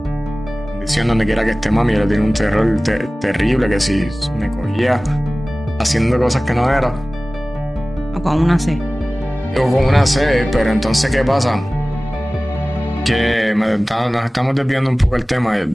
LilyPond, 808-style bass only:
\new Staff \with { instrumentName = "808-style bass" } { \clef bass \time 4/4 \key g \minor \tempo 4 = 144 d,,2~ d,,8 d,,8 d,,4 | g,,4. g,,4 g,16 g,,16 r4 | g,,4~ g,,16 bes,,4~ bes,,16 g,,8 g,4 | d,,4 d,8 d,2~ d,8 |
d,,2~ d,,8 d,,8 d,,4 | g,,4. g,,4 g,16 g,,16 r4 | g,,4~ g,,16 bes,,4~ bes,,16 g,,8 g,4 | d,,4 d,8 d,2~ d,8 | }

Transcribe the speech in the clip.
De bendición donde quiera que esté mami, yo le tenía un terror terrible, que si me cogía haciendo cosas que no era. O con una C. O con una C, pero entonces, ¿qué pasa? Que nos estamos desviando un poco el tema.